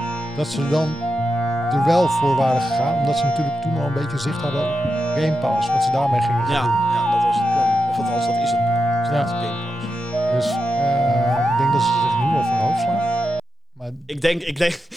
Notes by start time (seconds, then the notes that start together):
Already playing: A#2 F3 A#3 A#5
0.53 A#3
1.01 F5
1.18 A#2
1.63 G#5
1.77 F3
2.01 A#5
2.40 A#3 G5
2.70 F5
3.02 A#3
3.65 A#2
4.25 F3
4.56 D#5
4.86 A#3
5.44 G#5
5.48 A#3
5.68 G5
5.97 A#5
6.02 G#5
6.10 A#2
6.39 A#5
6.61 A#5
6.74 F3
7.06 G#5
7.32 A#3 G#5
7.44 G5
7.98 A#3 F#5
8.15 F5
8.59 A#2
9.21 F3
9.82 A#3
10.12 D#5
10.45 A#3
10.52 G5
10.61 F5
11.07 A#2
11.37 A#5
11.70 F3
12.21 G#5
12.30 A#3
12.46 G5
12.78 F5
12.92 A#3
13.24 D#5